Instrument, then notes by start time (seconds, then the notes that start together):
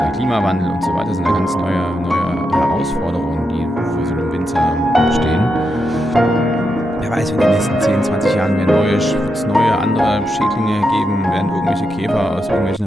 felt piano
Already playing: G#5
0.00 C#2 F5
0.21 C#3
0.40 F3 G#5
0.64 C#3
0.83 G#2 A#5
1.08 C#3
1.25 G#1 G#2 C6
1.48 C#3
1.69 F3
1.90 C#3
2.10 G#2 C#6
2.32 C#3
2.52 C#2 C#5 A#5
2.75 C#3
2.95 A#3
3.15 C#3
3.37 A#2
3.56 C#3
3.76 A#1 A#2
3.97 C#3
4.17 A#3
4.38 C#3
4.55 A#2 G#5
4.76 C#3
4.95 D#1 D#2 A#4 F#5
5.15 D#3
5.34 F#3
5.55 D#3
5.73 A#2
5.94 D#3
6.14 A#1 A#2 A#4 F5
6.35 D#3
6.55 F#3
6.76 D#3
6.97 A#2
7.17 D#3
7.38 G#1 G#2 C5 D#5
7.59 C3
7.80 D#4 C#5
8.02 G#3
8.23 D#3 C5
8.44 C4
8.67 D#2 D#3 G#4 C5 D#5
8.89 C4
9.11 D#4
9.32 C4
9.54 D#3 A#5
9.76 C4
9.98 C#2 C#5 F5 G#5
10.41 G#2 C6
10.82 C#3 A#5
11.24 F3 G#5
11.67 C#3 F5
12.08 G#3 D#5
12.49 C#2 F4 A#4 C#5